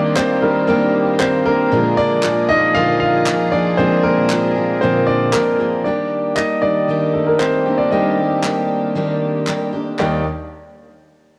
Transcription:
Already playing: D#3 G3 A#3 C4 D4 D#4 F4 G4 C5 D5 D#5
0.16 G3 A#3 C4 D4 G4 C5, clap
0.42 D#3 G3 A#3 D4 A#4
0.67 D#3 G3 A#3 D4 G4 A#4
1.19 G3 A#3 C4 D4 G4 C5, clap
1.45 A#3 D4 G4 A#4
1.71 A#2 D3 F3 G#3 A#3 D4 F4 G#4
1.97 D4 D5
2.23 F3 A#3 F4 G#4, clap
2.49 F3 A#3 D#4 F4 G#4 D#5
2.75 A#2 D3 F3 A#3 F4 G#4 F5
3.00 F4 F5
3.26 F3 A#3 F4 G#4, clap
3.52 F3 A#3 D4 F4 G#4 D5
3.77 A#2 D3 F3 G#3 A#3 C4 D4 F4 G#4 C5
4.03 A#3 A#4
4.29 F3 A#3 F4 G#4, clap
4.55 F3 A#3 F4 G#4
4.81 A#2 D3 F3 A#3 C4 F4 G#4 C5
5.07 D4 D5
5.33 F3 A#3 F4 G#4 A#4, clap
5.58 F3 A#3 F4 G#4
5.84 D#3 G3 A#3 D4 G4 D5
6.36 G3 A#3 D4 D#4 G4 D#5, clap
6.62 D#3 G3 D4 D5
6.88 D#3 G3 A#3 D4 G4
7.13 A3 A4
7.27 A#3 A#4
7.39 G3 A#3 C4 D4 G4 C5, clap
7.66 A#3 D4 G4
7.78 D4 D5
7.91 D#3 G3 A#3 D4 G4 D5 D#5
8.17 A#3 D4 G4
8.43 G3 A#3 D4 G4, clap
8.95 D#3 G3 A#3 D4 G4
9.47 G3 A#3 D4 G4, clap
9.72 A#3 D4 G4
9.99 D#2 D#3 G3 A#3 D4 D#4 G4 A#4 D5, clap

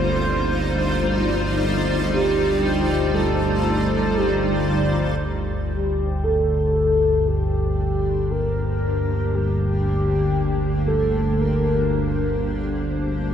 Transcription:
Already playing: G1 D2 G3 A#3 D#4 F4 G4 C5 D5
0.04 C5
2.13 G4
3.14 A4
4.18 G4
5.18 G1 D2 D4
5.75 G4
6.24 A4
6.35 G4
7.28 G4
7.57 A#3
8.31 A#4
9.35 G4
10.88 A4
11.41 A#4

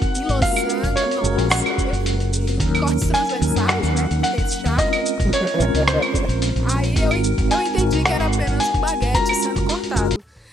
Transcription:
Already playing: G#3 C4 D#4 F#4 A#4 F#5
0.02 kick, open hi-hat, shaker
0.15 shaker
0.29 G#1, open hi-hat, shaker
0.39 G#3 C#4 F4 F#4 F5, kick, open hi-hat, shaker
0.44 A#4
0.56 open hi-hat, claves, shaker
0.69 shaker
0.84 F#1, kick, open hi-hat, shaker
0.96 C#5, open hi-hat, shaker
1.11 open hi-hat, shaker
1.21 F#1 G#3 C#4 F#4 G#4, shaker
1.26 A#4
1.38 A#1, open hi-hat, shaker
1.50 F#5, cross-stick, open hi-hat, shaker
1.66 open hi-hat, claves, shaker
1.78 kick, shaker
1.93 F#1, open hi-hat, shaker
2.06 open hi-hat, shaker
2.20 open hi-hat, shaker
2.33 shaker
2.47 open hi-hat, shaker
2.57 D#2 F#3 A#3 C#4 D#4, kick, open hi-hat, shaker
2.62 A#4
2.75 open hi-hat, claves, shaker
2.87 shaker
3.02 D#2, kick, open hi-hat, shaker
3.14 G#5, open hi-hat, shaker
3.29 open hi-hat, shaker
3.39 D#2 F#3 A#3 C#4 D#4, shaker
3.44 A#4
3.56 F#2, open hi-hat, shaker
3.68 F#5, cross-stick, open hi-hat, shaker
3.83 D#2, open hi-hat, shaker
3.97 shaker
4.11 D#2, open hi-hat, shaker
4.23 F#5, open hi-hat, shaker
4.38 kick, open hi-hat, shaker
4.51 shaker
4.66 D#2, open hi-hat, shaker
4.75 G#3 C4 C#4 F4 D#5, kick, open hi-hat, shaker
4.80 A#4
4.93 open hi-hat, claves, shaker
5.06 shaker
5.20 A#1, kick, open hi-hat, shaker
5.33 C#5, open hi-hat, shaker
5.47 open hi-hat, shaker
5.57 A#1 G#3 C4 C#4 F4, shaker
5.62 A#4
5.74 C#2, open hi-hat, shaker
5.88 C5, cross-stick, open hi-hat, shaker
6.02 open hi-hat, claves, shaker
6.14 kick, shaker
6.29 A#1, open hi-hat, shaker
6.42 open hi-hat, shaker
6.56 A#1, open hi-hat, shaker
6.69 shaker
6.84 open hi-hat, shaker
6.94 G#1 G#3 C4 D#4 F#4, kick, open hi-hat, shaker
6.99 A#4
7.11 open hi-hat, claves, shaker
7.24 shaker
7.38 G#1, kick, open hi-hat, shaker
7.51 G#5, open hi-hat, shaker
7.66 open hi-hat, shaker
7.76 G#1 G#3 C4 D#4 F#4, shaker
7.81 A#4
7.92 C2, open hi-hat, shaker
8.05 F#5, cross-stick, open hi-hat, shaker
8.20 G#1, open hi-hat, shaker
8.33 shaker
8.47 G#1, open hi-hat, shaker
8.60 G#5, open hi-hat, shaker
8.74 kick, open hi-hat, shaker
8.87 shaker
9.02 G#1, open hi-hat, shaker
9.12 G#3 C#4 F4 F#4 A#5, kick, open hi-hat, shaker
9.16 A#4
9.29 open hi-hat, claves, shaker
9.42 shaker
9.56 F#1, kick, open hi-hat, shaker
9.69 open hi-hat, shaker
9.84 open hi-hat, shaker
9.94 F#1 G#3 C#4 F4 F#4, kick, shaker
9.98 A#4
10.11 A#1, open hi-hat, shaker

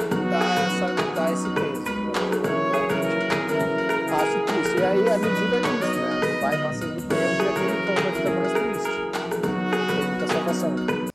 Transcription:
Already playing: F#3 A3 A#3 C#4 E4 F#4 G4 G#4
0.00 cross-stick, shaker
0.10 B1 F#3 B3 D#4 F#4, kick, cross-stick, high agogo, shaker
0.41 G#4, cross-stick, shaker
0.56 F#3 B3 C#4 B4, kick, cross-stick, high agogo, shaker
0.65 D#4, shaker
0.88 high agogo
0.98 B1 G#4, kick, cross-stick, clap, shaker
1.15 F#3 B3 C#4, high agogo, shaker
1.24 D#4, shaker
1.45 high agogo
1.56 B1 B4, kick, cross-stick, shaker
1.75 shaker
1.85 C#2 B4, high agogo, shaker
2.03 F#4 B4
2.15 B1 D#4 G#4, clap, high agogo, shaker
2.32 C#4 F#4, cross-stick, shaker
2.43 F#1 C#3 E3 F#3 A#3 E4 C#5, kick, cross-stick, high agogo, shaker
2.73 G#4, cross-stick, shaker
2.89 F#1 C#3 E3 F#3 A#3 E4 A#4, kick, cross-stick, high agogo, shaker
3.02 A#4, shaker
3.21 high agogo
3.31 G#1 G#4, kick, cross-stick, clap, shaker
3.48 C#3 E3 F#3 A3 E4 A#4, high agogo, shaker
3.56 A#3
3.60 F#1, kick, shaker
3.78 high agogo
3.89 A#4, cross-stick, shaker
4.07 F#1 G#4, shaker
4.18 A#4, high agogo, shaker
4.48 A#1 A#4, clap, high agogo, shaker
4.65 cross-stick, shaker
4.76 B1 F#3 B3 D#4 B4, kick, cross-stick, high agogo, shaker
5.07 B4, cross-stick, open hi-hat, shaker
5.22 F#3 B3 D4 B4 D#5, kick, cross-stick, mid tom, high agogo, shaker
5.31 D#4, shaker
5.53 high agogo
5.64 B1 C#5, kick, cross-stick, clap, shaker
5.81 F#3 B3 D#4 D#5, high agogo, shaker
5.93 B1, shaker
6.11 high agogo
6.22 B4, kick, cross-stick, open hi-hat, shaker
6.40 C#2, shaker
6.52 D#5, high tom, high agogo, shaker
6.69 B1, mid tom
6.81 mid tom, high agogo, shaker
6.98 E1, floor tom, shaker
7.09 F#1 C#3 E3 F#3 A#3 E4 C#5, kick, cross-stick, crash, high agogo
7.40 G#4, cross-stick, shaker
7.55 F#1 C#3 E3 F#3 A3 E4 A#4, kick, cross-stick, high agogo, shaker
7.64 A#3
7.68 A#4, shaker
7.87 high agogo
7.97 G#1 G#4, kick, cross-stick, clap, shaker
8.14 C#3 E3 F#3 A#3 E4, high agogo, shaker
8.26 F#1 G#4, kick, shaker
8.44 high agogo
8.55 A#4, cross-stick, shaker
8.73 F#1, shaker
8.84 A#4, high agogo, shaker
9.14 A#1, clap, high agogo, shaker
9.31 cross-stick, shaker
9.42 B1 F#3 B3 D#4 F#4, kick, cross-stick, high agogo, shaker
9.73 G#4, cross-stick, shaker
9.88 F#3 B3 D#4 B4, kick, cross-stick, high agogo, shaker
10.01 shaker
10.20 high agogo
10.30 B1 G#4, kick, cross-stick, clap, shaker
10.46 F#3 B3 D#4, high agogo, shaker
10.59 shaker
10.77 high agogo
10.88 B1 B4, kick, cross-stick, shaker
11.07 shaker

